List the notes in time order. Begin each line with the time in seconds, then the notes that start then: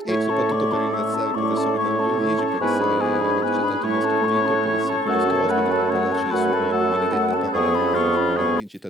0.06 A2 A3 E4 C#5 C#6
0.30 C#4 A4 A5
0.49 A3 E4 D5 C#6
0.72 C#4 A4 A5
0.92 A3 E4 E5 C#6
1.14 C#4 A4 A5
1.35 A2 A3 E4 D5 C#6
1.57 C#4 A4 A5
1.77 A3 E4 C#5 C#6
1.99 C#4 A4 A5
2.17 A3 E4 C#6
2.39 C#4 A4 A5
2.60 G#2 B3 E4 B4 G#5
2.79 D4 G#4 B5
2.99 B3 E4 G#4 G#5
3.20 D4 G#4 B5
3.42 B3 E4 B4 G#5
3.62 D4 G#4 B5
3.81 A2 A3 C#5 C#6
3.86 E4
4.02 C#4 A5
4.06 A4
4.22 A3 C#6
4.27 E4
4.42 C#4
4.46 A4 A5
4.63 A3
4.67 E4 C#6
4.84 C#4 A4
4.89 A5
5.05 F#2 A3 F#4 A4
5.09 F#5
5.25 C#4
5.30 A4 A5
5.47 A3 B4
5.51 F#4 F#5
5.68 C#4 A4
5.72 A5
5.89 A3 F#4 C#5 F#5
6.11 C#4 A4 A5
6.31 F#2 A3 F#4 B4 F#5
6.51 C#4 A4 A5
6.71 A3 F#4 A4 F#5
6.92 C#4 A4 A5
7.13 A3 F#4 F#5
7.32 C#4 A4 A5
7.53 F2 B3 G#4 C#6
7.75 C#4 F4 B5
7.94 B3 F4 G#4 C#6
8.16 C#4 F4 B5
8.37 B3 G#4 C#6